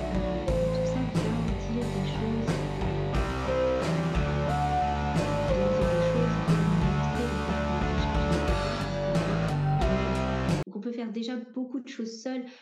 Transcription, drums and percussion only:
0.15 kick
0.48 kick, open hi-hat
1.15 snare, open hi-hat
1.48 kick
1.81 open hi-hat
2.47 snare, open hi-hat
2.81 kick
3.15 kick, open hi-hat
3.81 snare, open hi-hat
4.15 kick
4.49 open hi-hat
5.16 snare, open hi-hat
5.48 kick
5.81 kick, open hi-hat
6.48 snare, open hi-hat
6.82 kick
7.15 open hi-hat
7.81 kick
7.98 kick
8.15 kick
8.31 snare
8.47 kick, crash
8.81 ride
9.15 snare, ride
9.48 ride
9.81 kick, ride
10.15 ride
10.48 snare, ride

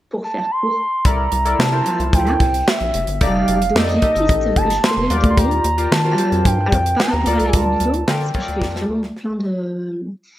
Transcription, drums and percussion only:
1.05 kick, closed hi-hat
1.32 closed hi-hat
1.46 closed hi-hat
1.60 snare, clap
1.86 closed hi-hat
2.00 closed hi-hat
2.13 kick, closed hi-hat
2.27 closed hi-hat
2.40 kick, closed hi-hat
2.54 closed hi-hat
2.68 snare, clap
2.80 closed hi-hat
2.94 closed hi-hat
3.07 closed hi-hat
3.21 kick, closed hi-hat
3.48 closed hi-hat
3.62 closed hi-hat
3.76 snare, clap
3.89 closed hi-hat
4.02 kick, closed hi-hat
4.16 closed hi-hat
4.29 kick, closed hi-hat
4.56 kick, closed hi-hat
4.70 closed hi-hat
4.84 snare, clap
5.10 closed hi-hat
5.24 kick, closed hi-hat
5.37 kick, closed hi-hat
5.51 closed hi-hat
5.64 closed hi-hat
5.78 closed hi-hat
5.92 snare, clap
6.18 closed hi-hat
6.32 closed hi-hat
6.45 kick, closed hi-hat
6.72 kick, closed hi-hat
6.86 closed hi-hat
7.00 snare, clap
7.26 closed hi-hat
7.40 closed hi-hat
7.53 kick, closed hi-hat
7.80 closed hi-hat
7.94 closed hi-hat
8.08 snare, clap
8.21 closed hi-hat
8.34 kick, closed hi-hat
8.48 closed hi-hat
8.62 kick, snare
8.76 snare
9.03 snare
9.16 snare
9.43 snare
9.57 snare

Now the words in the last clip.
Pour faire court, voilà. donc les pistes que je pourrais donner, euh, alors, par rapport à la libido, parce que je fais vraiment plein de